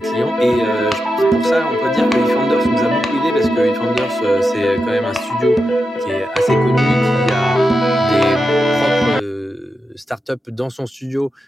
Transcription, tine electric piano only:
0.00 1.94 A3 medium
0.00 1.95 C4 medium
0.00 1.95 E4 medium
0.00 1.95 G4 medium
0.00 1.95 B5 medium
1.97 6.19 A3 medium
1.97 6.19 B3 medium
1.97 6.20 D4 medium
1.97 6.20 F#4 medium
1.97 6.20 B4 medium
6.48 9.20 C3 medium
6.48 9.20 A3 medium
6.48 9.20 E4 medium
6.48 9.20 G4 medium
6.48 9.20 B5 medium

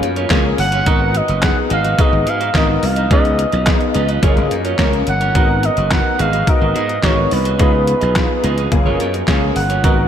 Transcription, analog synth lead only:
0.60 1.18 F#5 loud
1.17 1.44 D#5 loud
1.45 1.57 F#5 loud
1.73 2.02 F5 loud
2.01 2.30 D#5 loud
2.29 2.58 F5 loud
2.57 2.86 D#5 medium
2.85 3.12 F5 loud
3.13 4.20 D#5 medium
5.09 5.66 F#5 loud
5.65 5.92 D#5 loud
5.93 6.22 F#5 medium
6.21 6.51 F5 loud
6.49 6.76 D#5 loud
6.76 7.06 D#5 loud
7.04 7.34 C#5 medium
7.32 7.60 B4 medium
7.61 8.68 B4 medium
9.56 10.07 F#5 loud

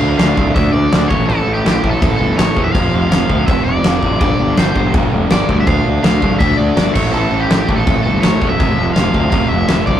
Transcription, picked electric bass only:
0.00 0.13 D2 loud
0.19 0.31 D2 medium
0.37 0.50 C2 medium
0.55 0.68 D2 loud
0.74 0.86 D2 loud
0.92 1.05 D2 loud
1.11 1.23 A1 medium
1.28 1.41 A1 loud
1.47 1.59 A1 medium
1.65 1.78 A1 loud
1.83 1.96 A1 medium
2.02 2.14 A1 loud
2.20 2.32 G1 loud
2.37 2.50 A1 loud
2.56 2.69 E2 medium
2.74 2.87 F1 loud
2.92 3.05 F1 medium
3.11 3.23 F1 loud
3.29 3.42 D2 medium
3.48 3.60 F1 medium
3.66 3.79 F1 loud
3.85 3.97 F1 loud
4.02 4.15 A1 medium
4.21 4.33 G1 loud
4.39 4.52 G1 medium
4.57 4.70 G1 medium
4.75 4.88 G1 medium
4.94 5.07 G1 medium
5.13 5.25 F1 loud
5.31 5.43 G1 loud
5.49 5.61 D2 medium
5.67 5.80 D2 loud
5.86 5.98 D2 medium
6.04 6.16 D2 loud
6.22 6.34 C2 medium
6.40 6.53 D2 medium
6.59 6.71 D2 loud
6.77 6.89 G1 loud
6.95 7.08 A1 medium
7.14 7.26 A1 loud
7.32 7.44 A1 medium
7.50 7.62 A1 medium
7.69 7.81 A1 loud
7.87 7.99 A1 loud
8.05 8.18 G1 loud
8.24 8.36 A1 loud
8.42 8.54 E1 medium
8.60 8.72 F1 loud
8.78 8.90 F1 loud
8.96 9.08 F1 loud
9.14 9.27 D2 medium
9.32 9.45 F1 loud
9.51 9.63 F1 loud
9.69 9.81 F1 loud
9.87 10.00 C2 medium

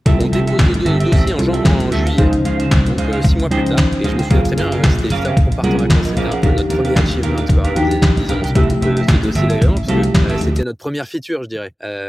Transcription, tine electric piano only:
0.06 0.87 G3 medium
0.06 0.87 E4 medium
0.06 0.87 F4 medium
0.06 0.87 A4 medium
1.38 2.00 G3 medium
1.38 2.00 E4 medium
1.38 2.00 F4 medium
1.38 2.00 A4 loud
2.18 2.99 F3 medium
2.18 2.99 C#4 medium
2.18 2.99 D#4 medium
2.18 2.99 C5 medium
3.51 4.12 F3 medium
3.51 4.12 C#4 medium
3.51 4.13 D#4 medium
3.51 4.13 C5 loud
4.30 5.11 F#3 medium
4.30 5.11 A#3 medium
4.30 5.12 F4 medium
4.30 5.12 G#4 medium
5.63 6.25 F#3 medium
5.63 6.25 A#3 medium
5.63 6.25 F4 medium
5.63 5.90 G#4 medium
6.05 6.16 A#4 medium
6.05 6.16 D#5 medium
6.17 6.31 C5 medium
6.17 6.31 F5 medium
6.32 6.57 G#4 medium
6.32 6.57 C#5 medium
6.42 7.24 F3 medium
6.42 7.24 D4 medium
6.42 7.24 D#4 medium
6.42 7.24 G4 medium
7.75 8.37 F3 medium
7.75 8.37 D4 medium
7.75 8.37 D#4 medium
7.75 7.83 F#4 medium
7.83 8.41 G4 loud
8.55 9.36 F3 medium
8.55 9.36 A3 medium
8.55 9.36 E4 medium
8.55 9.37 G4 medium
9.88 10.49 F3 medium
9.88 10.50 A3 medium
9.88 10.50 E4 medium
9.88 9.96 F#4 medium
9.95 10.53 G4 medium

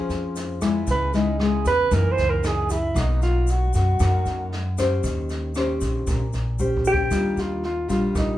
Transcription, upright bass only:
0.09 0.83 F2 medium
0.87 1.61 C#2 loud
1.65 1.90 E2 medium
1.92 2.04 F#2 loud
2.17 2.91 C#2 medium
2.96 3.70 B1 medium
3.74 3.98 F#2 loud
4.00 4.12 F#2 loud
4.26 5.00 F#2 medium
5.04 5.78 D#2 medium
5.81 6.06 A#1 loud
6.07 6.19 A#1 loud
6.34 7.08 A#1 medium
7.11 7.36 D#2 medium
7.37 7.86 D#2 medium
7.89 8.14 A#1 medium
8.15 8.37 A#1 medium

